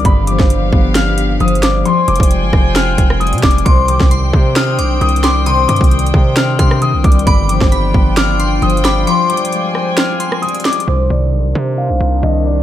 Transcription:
Already playing: harp C4 D4
0.05 808-style bass G1, harp G2, string section B3 G4 F5, grand piano B5, kick, closed hi-hat
0.27 harp F3, grand piano D6, closed hi-hat
0.39 808-style bass G1, kick, snare
0.50 harp G3, closed hi-hat
0.72 808-style bass G1, harp B3, kick
0.95 harp D4, grand piano F6, snare, closed hi-hat
1.18 closed hi-hat
1.40 808-style bass G1, harp F3, grand piano D#6, closed hi-hat
1.48 closed hi-hat
1.55 closed hi-hat
1.62 harp G3, grand piano D6, snare, closed hi-hat
1.85 harp F3, string section F4 G5 G#5, grand piano C6, closed hi-hat
2.08 808-style bass F1, harp G3, grand piano D6, closed hi-hat, open hi-hat
2.16 closed hi-hat
2.20 808-style bass F1, kick, closed hi-hat
2.31 harp G#3, closed hi-hat
2.43 808-style bass G1
2.53 808-style bass F1, harp C4, kick, cross-stick
2.75 harp F4, grand piano F6, snare, closed hi-hat
2.98 808-style bass F1, kick, closed hi-hat
3.10 cross-stick
3.20 harp G3, grand piano D#6, closed hi-hat
3.27 closed hi-hat
3.33 808-style bass C3, closed hi-hat
3.38 closed hi-hat
3.43 808-style bass F1, harp G#3, grand piano D6, kick, snare, closed hi-hat
3.51 closed hi-hat
3.58 closed hi-hat
3.65 808-style bass C2, harp C3, string section C4 C5 G5, grand piano C6, synth bell D6, kick, closed hi-hat
3.88 harp D#3, grand piano D6, closed hi-hat
4.00 808-style bass C2, kick, snare
4.11 harp G3, synth bell C6, closed hi-hat
4.33 808-style bass C3, harp C4, kick
4.56 harp D4, synth bell D#6, grand piano F6, snare, closed hi-hat
4.79 808-style bass B1, synth bell D6, closed hi-hat
5.01 808-style bass C2, harp D#3, grand piano D#6, closed hi-hat
5.09 closed hi-hat
5.16 closed hi-hat
5.24 harp G3, synth bell C6, grand piano D6, snare, closed hi-hat
5.46 harp C3, grand piano C6, synth bell D#6, closed hi-hat
5.68 808-style bass G2, harp D#3, grand piano D6, closed hi-hat, open hi-hat
5.76 closed hi-hat
5.81 808-style bass C2, kick, closed hi-hat
5.91 harp G3, closed hi-hat
5.99 closed hi-hat
6.06 closed hi-hat
6.14 808-style bass C3, harp C4, kick
6.36 harp D4, grand piano F6, snare, closed hi-hat
6.59 808-style bass C3, synth bell C6, kick, closed hi-hat
6.71 cross-stick
6.82 harp D#3, grand piano D#6, closed hi-hat
6.94 808-style bass B1
7.04 808-style bass C2, harp G3, grand piano D6, kick, closed hi-hat
7.12 closed hi-hat
7.19 closed hi-hat
7.26 808-style bass G1, harp G2, string section B3 F4 G5, grand piano B5, synth bell D6, kick, closed hi-hat
7.49 harp F3, grand piano D6, closed hi-hat
7.61 808-style bass G1, kick, snare
7.72 harp G3, synth bell B5, closed hi-hat
7.94 808-style bass G1, harp B3, kick
8.17 synth bell D6, grand piano F6, snare, closed hi-hat
8.40 synth bell C6, closed hi-hat
8.62 808-style bass G1, harp F3, grand piano D#6, closed hi-hat
8.70 closed hi-hat
8.77 closed hi-hat
8.84 harp G3, synth bell B5, grand piano D6, snare, closed hi-hat
9.07 harp F3, string section G#5, grand piano C6, synth bell D6, closed hi-hat
9.30 harp G3, grand piano D6, closed hi-hat, open hi-hat
9.37 closed hi-hat
9.45 closed hi-hat
9.52 harp G#3, closed hi-hat
9.75 harp C4, cross-stick
9.97 harp F4, grand piano F6, snare, closed hi-hat
10.20 synth bell C6, closed hi-hat
10.32 cross-stick
10.42 harp G3, grand piano D#6, closed hi-hat
10.49 closed hi-hat
10.55 closed hi-hat
10.60 closed hi-hat
10.65 harp G#3, grand piano D6, snare, closed hi-hat
10.73 closed hi-hat
10.80 closed hi-hat
10.87 808-style bass C2, harp C3, string section D#3 D4 C5, grand piano C5
11.10 808-style bass C2, harp D#3, grand piano D5
11.33 808-style bass B1, harp G3
11.45 808-style bass C2
11.55 808-style bass C3, harp C4
11.78 harp D4, grand piano F5
11.90 808-style bass B1
12.01 808-style bass C2
12.23 808-style bass C2, harp D#3, grand piano D#5
12.46 harp G3, grand piano D5

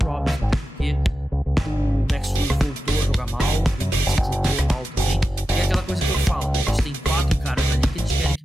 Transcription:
0.01 fingered electric bass C#2, kick
0.26 snare
0.41 fingered electric bass G#1
0.53 kick, snare
0.79 fingered electric bass C#2
1.06 kick
1.32 fingered electric bass C#2
1.46 fingered electric bass C#2
1.57 fingered electric bass G#1, kick, snare
2.10 fingered electric bass F#1, kick, closed hi-hat
2.24 closed hi-hat
2.35 open hi-hat
2.50 fingered electric bass C#2, cross-stick, closed hi-hat
2.61 kick, snare, closed hi-hat
2.76 closed hi-hat
2.88 fingered electric bass F#1, cross-stick, open hi-hat
3.02 closed hi-hat
3.14 kick, closed hi-hat
3.28 closed hi-hat
3.40 fingered electric bass F#1, cross-stick, snare, open hi-hat
3.54 closed hi-hat
3.66 kick, snare, closed hi-hat
3.80 fingered electric bass F#2, closed hi-hat
3.92 fingered electric bass F#1, open hi-hat
4.06 fingered electric bass F#1
4.18 fingered electric bass F#1, kick, closed hi-hat
4.32 closed hi-hat
4.44 snare, open hi-hat
4.58 fingered electric bass C#2, cross-stick, closed hi-hat
4.70 kick, snare, closed hi-hat
4.85 closed hi-hat
4.97 fingered electric bass F#1, open hi-hat
5.11 closed hi-hat
5.22 kick, closed hi-hat
5.37 closed hi-hat
5.49 fingered electric bass F#1, open hi-hat
5.63 closed hi-hat
5.74 kick, snare, closed hi-hat
5.89 fingered electric bass F#2, closed hi-hat
6.01 fingered electric bass C#2, open hi-hat
6.14 fingered electric bass C#2, cross-stick
6.27 fingered electric bass C#2, kick, closed hi-hat
6.41 closed hi-hat
6.54 open hi-hat
6.67 fingered electric bass G#1, cross-stick, closed hi-hat
6.79 kick, snare, closed hi-hat
6.94 closed hi-hat
7.06 fingered electric bass C#2, cross-stick, open hi-hat
7.20 closed hi-hat
7.31 kick, closed hi-hat
7.46 closed hi-hat
7.57 fingered electric bass C#2, cross-stick, snare, open hi-hat
7.72 closed hi-hat
7.83 kick, snare, closed hi-hat
7.98 fingered electric bass G#1, closed hi-hat
8.10 fingered electric bass C#2, open hi-hat
8.24 fingered electric bass C#2

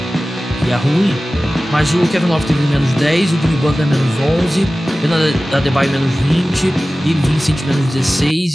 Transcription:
Already playing: distorted electric guitar B2 F#3 B3
0.14 distorted electric guitar B2 F#3 B3, snare, open hi-hat
0.37 distorted electric guitar B2 F#3 B3
0.50 kick
0.61 distorted electric guitar B2 F#3 B3, kick, snare, open hi-hat
0.84 distorted electric guitar F#3 B3
1.09 distorted electric guitar B2 F#3 B3, snare
1.33 distorted electric guitar A2 E3 A3, mid tom
1.44 floor tom
1.56 distorted electric guitar A2 E3 A3, snare, crash
1.80 distorted electric guitar E3 A3, kick
2.03 distorted electric guitar A2 E3 A3, snare, open hi-hat, tambourine
2.26 distorted electric guitar A2 E3 A3
2.39 kick
2.50 distorted electric guitar A2 E3, kick, snare, open hi-hat
2.54 distorted electric guitar A3
2.74 distorted electric guitar A3, kick
2.78 distorted electric guitar E3
2.97 distorted electric guitar A2 E3, snare, open hi-hat, tambourine
3.01 distorted electric guitar A3
3.22 distorted electric guitar E3 A3
3.44 distorted electric guitar A2 E3 A3, kick, snare, open hi-hat
3.69 distorted electric guitar E3 A3, kick
3.92 distorted electric guitar A2 E3 A3, snare, open hi-hat, tambourine
4.16 distorted electric guitar A2 E3 A3
4.28 kick
4.39 distorted electric guitar A2 E3 A3, kick, snare, open hi-hat
4.63 distorted electric guitar E3 A3, kick
4.86 distorted electric guitar A2 E3 A3, snare, open hi-hat, tambourine
5.11 distorted electric guitar E3 A3
5.35 distorted electric guitar F#2 C#3 F#3, kick, snare, crash
5.59 distorted electric guitar C#3 F#3, kick
5.82 distorted electric guitar F#2 C#3 F#3, snare, open hi-hat, tambourine
6.05 distorted electric guitar F#2 C#3 F#3
6.18 kick
6.28 distorted electric guitar F#2 C#3 F#3, kick, snare, open hi-hat
6.52 distorted electric guitar C#3 F#3, kick
6.76 distorted electric guitar F#2 C#3 F#3, snare, open hi-hat, tambourine
7.01 distorted electric guitar C#3 F#3
7.24 distorted electric guitar F#2 C#3 F#3, kick, snare, open hi-hat
7.48 distorted electric guitar C#3 F#3, kick
7.71 distorted electric guitar F#2 C#3, snare, open hi-hat, tambourine
7.75 distorted electric guitar F#3
7.97 distorted electric guitar F#2 C#3 F#3
8.08 kick
8.19 distorted electric guitar F#2, kick, snare
8.24 distorted electric guitar C#3 F#3

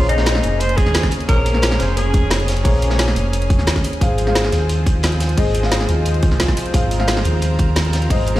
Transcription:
Already playing: sub bass A#1, analog synth pad C#3 G#4, felt piano A#3 G#4 C5 C#5
0.09 tenor saxophone D#4, closed hi-hat
0.16 felt piano A#3 G#4 C5, snare
0.20 felt piano C#5
0.26 snare, closed hi-hat
0.35 snare
0.43 sub bass F1, closed hi-hat
0.60 tenor saxophone C5, closed hi-hat
0.69 closed hi-hat
0.77 tenor saxophone G#4, kick, closed hi-hat
0.86 sub bass D#2, snare, closed hi-hat
0.94 snare, closed hi-hat
1.03 kick, snare, closed hi-hat
1.11 closed hi-hat, open hi-hat
1.20 closed hi-hat
1.28 sub bass A#1, felt piano A#3 G#4 C5 C#5, analog synth pad C#4, tenor saxophone A#4, kick, closed hi-hat
1.46 closed hi-hat
1.53 felt piano A#3 G#4 C5 C#5, snare
1.62 snare, closed hi-hat
1.71 snare
1.79 sub bass F1, tenor saxophone C5, snare, closed hi-hat
1.97 tenor saxophone G#4, closed hi-hat
2.14 kick, closed hi-hat
2.31 snare, closed hi-hat
2.40 closed hi-hat
2.48 snare, closed hi-hat, open hi-hat
2.57 closed hi-hat
2.64 sub bass A#1, felt piano A#3 G#4 C5 C#5, kick, closed hi-hat, open hi-hat
2.82 closed hi-hat
2.88 felt piano A#3 G#4 C5, snare
2.93 felt piano C#5
2.99 snare, closed hi-hat
3.07 snare
3.16 sub bass F1, closed hi-hat
3.33 closed hi-hat
3.42 closed hi-hat
3.50 kick, closed hi-hat
3.59 sub bass D#2, snare, closed hi-hat
3.67 snare, closed hi-hat
3.76 kick, snare, closed hi-hat
3.84 analog synth pad F3 C4, closed hi-hat, open hi-hat
3.93 closed hi-hat
4.00 sub bass G#1, felt piano G#3 G#4 C5 F5, kick, closed hi-hat
4.18 closed hi-hat
4.26 felt piano G#3 G#4 C5 F5, snare
4.35 snare, closed hi-hat
4.44 snare
4.52 sub bass D#2, snare, closed hi-hat
4.69 closed hi-hat
4.87 kick, closed hi-hat
5.03 snare, closed hi-hat
5.12 closed hi-hat
5.20 snare, closed hi-hat, open hi-hat
5.29 closed hi-hat
5.37 sub bass G#1, felt piano G#3 G#4 C5 D#5, kick, closed hi-hat, open hi-hat
5.55 closed hi-hat
5.61 felt piano G#3 G#4 C5, snare
5.65 felt piano F5
5.72 snare, closed hi-hat
5.80 snare
5.89 sub bass D#2, closed hi-hat
6.05 closed hi-hat
6.14 closed hi-hat
6.23 kick, closed hi-hat
6.31 sub bass C2, snare, closed hi-hat
6.40 snare, closed hi-hat
6.48 kick, snare, closed hi-hat
6.57 analog synth pad A#4, closed hi-hat, open hi-hat
6.66 closed hi-hat
6.73 sub bass G#1, felt piano G#3 G#4 C5 F5, kick, closed hi-hat
6.91 closed hi-hat
6.98 felt piano G#3 G#4 C5 F5, snare
7.08 snare, closed hi-hat
7.17 snare
7.25 sub bass D#2, closed hi-hat
7.42 closed hi-hat
7.59 kick, closed hi-hat
7.76 snare, closed hi-hat
7.85 closed hi-hat
7.93 snare, closed hi-hat, open hi-hat
8.02 closed hi-hat
8.09 sub bass G#1, felt piano G#3 G#4 C5 D#5, kick, closed hi-hat, open hi-hat
8.27 closed hi-hat
8.33 felt piano G#3 G#4 C5, snare

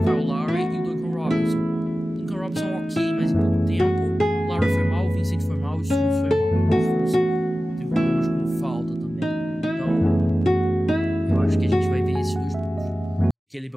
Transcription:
0.03 tine electric piano E3 A3 B3 C#4, nylon-string guitar F#4
0.08 tine electric piano F#4
0.48 nylon-string guitar F#4
1.25 tine electric piano E3 A3 B3 C#4
1.30 nylon-string guitar E4, tine electric piano G#4
2.56 nylon-string guitar D#4
2.96 nylon-string guitar E4
3.18 tine electric piano E3 A3 B3 C#4
3.23 tine electric piano D#4
3.34 tine electric piano F#2 E3 A3 B3
3.38 tine electric piano C#4 G#4
3.80 nylon-string guitar F#4
4.20 nylon-string guitar G#4
4.58 tine electric piano F#2 E3 A3 B3, nylon-string guitar B4
4.63 tine electric piano C#4 G#4
5.90 nylon-string guitar C#4
6.31 nylon-string guitar A4
6.51 tine electric piano F#2 E3 A3 B3 C#4
6.56 tine electric piano F#4
6.67 tine electric piano D#3 A3 B3
6.71 tine electric piano E3 C#4 F#4, nylon-string guitar F#4
7.14 nylon-string guitar F#4
7.91 tine electric piano E3 A3 B3
7.95 tine electric piano C#4 F#4, nylon-string guitar E4
9.22 nylon-string guitar D#4
9.63 nylon-string guitar E4
9.85 tine electric piano E3 A3 B3 C#4
9.90 tine electric piano E4
10.01 tine electric piano F#2 E3 A3 B3
10.05 tine electric piano C#4 G#4
10.46 nylon-string guitar F#4
10.88 nylon-string guitar E4
11.29 tine electric piano F#2 E3 A3 B3
11.33 tine electric piano C#4 G4
11.40 tine electric piano G#4
11.46 nylon-string guitar D#4
11.72 nylon-string guitar F#4
12.15 tine electric piano G#5
12.36 tine electric piano F#5
12.54 tine electric piano E5
12.78 tine electric piano D#5
13.19 tine electric piano F#2 E3 A3 B3
13.23 tine electric piano C#4 F#4

